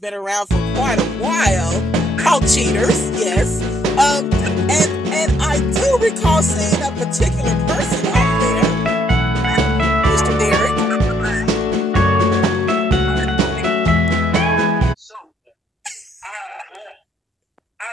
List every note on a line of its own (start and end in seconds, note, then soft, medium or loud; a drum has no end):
0.51 1.22 A1 medium
0.51 0.75 A2 medium
0.51 0.75 E3 medium
0.51 0.75 A3 medium
0.51 0.75 C#4 medium
0.51 0.73 E4 medium
0.51 kick medium
0.51 snare soft
0.74 0.98 A3 soft
0.74 0.98 C#4 soft
0.74 0.98 E4 soft
0.74 snare soft
0.87 snare soft
0.98 1.22 E3 medium
0.98 1.23 A3 medium
0.98 1.22 C#4 medium
0.98 1.21 E4 medium
0.98 snare medium
0.98 hi-hat pedal medium
1.22 1.72 A3 soft
1.22 1.71 C#4 soft
1.22 1.70 E4 soft
1.22 snare soft
1.46 2.18 E1 medium
1.46 kick medium
1.46 snare soft
1.70 1.94 A3 soft
1.70 1.95 C#4 soft
1.70 1.94 E4 soft
1.70 snare soft
1.94 2.41 E3 medium
1.94 2.41 A3 medium
1.94 2.42 C#4 medium
1.94 2.42 E4 medium
1.94 snare medium
1.94 hi-hat pedal medium
2.18 snare soft
2.41 3.13 D2 medium
2.41 2.66 D3 medium
2.41 2.66 A3 medium
2.41 2.65 D4 medium
2.41 2.63 F#4 medium
2.41 kick medium
2.41 snare soft
2.64 2.88 A3 soft
2.64 2.88 D4 soft
2.64 2.88 F#4 medium
2.64 snare soft
2.77 snare soft
2.88 3.12 D3 medium
2.88 3.13 A3 medium
2.88 3.12 D4 medium
2.88 3.12 F#4 medium
2.88 snare medium
2.88 hi-hat pedal medium
3.13 3.60 A3 soft
3.13 3.59 D4 soft
3.13 3.58 F#4 medium
3.13 snare soft
3.36 4.09 A1 medium
3.36 kick medium
3.36 snare soft
3.59 3.83 A3 soft
3.59 3.84 D4 soft
3.59 3.84 F#4 medium
3.59 snare soft
3.84 4.32 D3 medium
3.84 4.30 A3 medium
3.84 4.32 D4 medium
3.84 4.31 F#4 medium
3.84 snare medium
3.84 hi-hat pedal medium
4.09 snare soft
4.31 4.56 F#2 medium
4.31 5.04 F#2 medium
4.31 4.56 C#3 medium
4.31 4.56 F#3 medium
4.31 4.56 A3 medium
4.31 4.57 C#4 medium
4.31 4.56 F#4 medium
4.31 kick loud
4.31 snare soft
4.44 snare soft
4.56 4.79 F#3 soft
4.56 4.79 A3 soft
4.56 4.80 C#4 medium
4.56 4.81 F#4 medium
4.56 snare soft
4.68 snare soft
4.80 5.04 F#3 medium
4.80 5.04 A3 medium
4.80 5.04 C#4 medium
4.80 5.03 F#4 medium
4.80 snare loud
4.80 hi-hat pedal medium
5.05 5.53 F#3 soft
5.05 5.53 A3 soft
5.05 5.52 C#4 soft
5.05 5.52 F#4 soft
5.05 snare soft
5.17 snare soft
5.28 6.00 C#2 medium
5.28 kick medium
5.28 snare soft
5.52 5.76 F#3 soft
5.52 5.77 A3 soft
5.52 5.77 C#4 medium
5.52 5.76 F#4 soft
5.52 snare soft
5.76 6.24 F#3 medium
5.76 6.24 A3 medium
5.76 6.25 C#4 medium
5.76 6.25 F#4 medium
5.76 snare medium
5.76 hi-hat pedal medium
6.00 snare soft
6.24 6.48 E2 medium
6.24 6.96 E2 medium
6.24 6.48 B2 medium
6.24 6.48 E3 medium
6.24 6.48 G#3 medium
6.24 6.48 B3 medium
6.24 6.48 G#4 medium
6.24 kick medium
6.24 snare soft
6.48 6.70 E3 soft
6.48 6.72 G#3 soft
6.48 6.72 B3 soft
6.48 6.72 G#4 medium
6.48 snare soft
6.61 snare soft
6.72 6.95 E3 medium
6.72 6.95 G#3 medium
6.72 6.94 B3 medium
6.72 6.94 G#4 medium
6.72 snare medium
6.72 hi-hat pedal medium
6.95 7.43 E3 soft
6.95 7.43 G#3 soft
6.95 7.43 B3 soft
6.95 7.42 G#4 soft
6.95 snare soft
7.20 7.91 B1 medium
7.20 kick medium
7.20 snare soft
7.43 7.66 E3 soft
7.43 7.67 G#3 soft
7.43 7.67 B3 medium
7.43 7.67 G#4 medium
7.43 snare soft
7.67 8.13 E3 soft
7.67 8.15 G#3 medium
7.67 8.15 B3 medium
7.67 8.15 G#4 medium
7.67 snare soft
7.67 hi-hat pedal medium
7.79 snare medium
7.91 snare medium
8.03 snare medium
8.14 8.86 A1 medium
8.14 8.38 A2 medium
8.14 8.38 E3 medium
8.14 8.39 A3 medium
8.14 8.38 C#4 medium
8.14 10.03 E4 medium
8.14 8.37 E4 medium
8.14 10.03 A4 medium
8.14 10.04 C#5 medium
8.14 8.85 C#5 medium
8.14 kick medium
8.14 snare soft
8.14 crash medium
8.38 8.61 A3 soft
8.38 8.61 C#4 soft
8.38 8.61 E4 soft
8.38 snare soft
8.61 8.85 A2 medium
8.61 8.86 E3 medium
8.61 8.86 A3 medium
8.61 8.85 C#4 medium
8.61 8.84 E4 medium
8.61 snare medium
8.61 hi-hat pedal medium
8.85 9.09 A3 soft
8.85 9.09 C#4 soft
8.85 9.09 E4 medium
8.85 9.10 E5 medium
8.85 snare soft
9.09 9.51 B1 medium
9.09 9.57 E3 soft
9.09 9.58 A3 medium
9.09 9.57 C#4 medium
9.09 9.58 E4 medium
9.09 9.43 F#5 medium
9.09 kick loud
9.09 snare soft
9.35 snare soft
9.45 9.79 F#5 medium
9.57 9.98 C#2 medium
9.57 9.81 A2 medium
9.57 9.82 E3 medium
9.57 9.81 A3 medium
9.57 9.81 C#4 medium
9.57 9.79 E4 medium
9.57 snare loud
9.57 hi-hat pedal medium
9.80 10.03 A3 soft
9.80 10.05 C#4 soft
9.80 10.05 E4 medium
9.80 10.05 E5 medium
9.80 snare soft
10.04 10.77 D2 medium
10.04 10.28 D3 medium
10.04 10.29 A3 medium
10.04 10.28 D4 medium
10.04 10.29 E4 medium
10.04 10.28 F#4 medium
10.04 11.94 A4 medium
10.04 10.26 C#5 medium
10.04 10.50 D5 medium
10.04 kick loud
10.04 snare soft
10.26 10.53 D4 soft
10.26 10.53 F#4 soft
10.26 11.93 F#4 medium
10.26 11.94 D5 medium
10.26 snare soft
10.31 10.53 A3 soft
10.52 10.77 D3 medium
10.52 10.77 A3 medium
10.52 10.76 D4 medium
10.52 10.75 F#4 medium
10.52 11.20 D5 medium
10.52 snare loud
10.52 hi-hat pedal medium
10.76 11.00 A3 soft
10.76 11.01 D4 soft
10.76 11.00 F#4 medium
10.76 snare soft
11.00 11.72 A1 medium
11.00 11.46 D3 soft
11.00 11.47 A3 medium
11.00 11.47 D4 medium
11.00 11.48 F#4 medium
11.00 kick loud
11.00 snare soft
11.24 snare soft
11.48 11.72 D3 medium
11.48 11.72 A3 medium
11.48 11.72 D4 medium
11.48 11.71 F#4 medium
11.48 snare medium
11.48 hi-hat pedal medium
11.71 11.95 A3 soft
11.71 11.96 D4 medium
11.71 11.96 F#4 medium
11.71 snare soft
11.94 12.19 F#2 medium
11.94 12.67 F#2 medium
11.94 12.20 C#3 medium
11.94 12.20 F#3 medium
11.94 12.20 A3 medium
11.94 12.19 C#4 medium
11.94 13.83 F#4 medium
11.94 12.18 F#4 medium
11.94 13.84 A4 medium
11.94 12.69 C#5 medium
11.94 12.17 D5 medium
11.94 kick loud
11.94 snare soft
12.17 12.42 C#4 soft
12.17 12.42 F#4 soft
12.17 13.85 C#5 medium
12.17 snare soft
12.21 12.42 F#3 soft
12.21 12.42 A3 soft
12.31 snare soft
12.42 12.66 F#2 medium
12.42 12.67 C#3 medium
12.42 12.67 F#3 medium
12.42 12.67 A3 medium
12.42 12.67 C#4 medium
12.42 12.66 F#4 medium
12.42 snare loud
12.42 hi-hat pedal medium
12.67 12.90 F#3 soft
12.67 12.91 A3 soft
12.67 12.91 C#4 soft
12.67 12.91 F#4 soft
12.67 12.92 E5 medium
12.67 snare soft
12.91 13.62 C#2 medium
12.91 13.37 F#3 medium
12.91 13.37 A3 medium
12.91 13.38 C#4 medium
12.91 13.38 F#4 medium
12.91 13.27 F#5 medium
12.91 kick loud
12.91 snare soft
13.15 snare soft
13.28 13.61 F#5 medium
13.38 13.62 F#2 medium
13.38 13.62 C#3 medium
13.38 13.62 F#3 medium
13.38 13.62 A3 medium
13.38 13.62 C#4 medium
13.38 13.62 F#4 medium
13.38 snare loud
13.38 hi-hat pedal medium
13.63 13.85 F#3 soft
13.63 13.86 A3 soft
13.63 13.86 C#4 soft
13.63 13.86 F#4 medium
13.63 13.87 E5 medium
13.63 snare soft
13.85 14.09 E2 medium
13.85 14.57 E2 medium
13.85 14.09 B2 medium
13.85 14.09 E3 medium
13.85 14.10 G#3 medium
13.85 14.09 B3 medium
13.85 14.09 E4 medium
13.85 14.35 E5 medium
13.85 kick medium
13.85 snare soft
14.10 14.33 E3 soft
14.10 14.34 G#3 soft
14.10 14.34 B3 medium
14.10 14.34 E4 medium
14.10 snare soft
14.33 14.57 E2 medium
14.33 14.58 B2 medium
14.33 14.57 E3 medium
14.33 14.56 G#3 medium
14.33 14.56 B3 medium
14.33 14.95 E4 medium
14.33 14.55 E4 medium
14.33 14.54 A4 medium
14.33 14.60 C#5 medium
14.33 14.84 G#5 medium
14.33 snare loud
14.33 hi-hat pedal medium
14.54 14.81 G#3 soft
14.54 14.81 B3 soft
14.54 14.81 E4 soft
14.54 14.95 G#4 medium
14.54 snare soft
14.58 14.81 E3 soft
14.58 14.95 B4 medium
14.81 14.95 B1 medium
14.81 14.95 E3 medium
14.81 14.95 G#3 medium
14.81 14.95 B3 medium
14.81 14.95 E4 medium
14.81 14.95 F#5 medium
14.81 kick loud
14.81 snare soft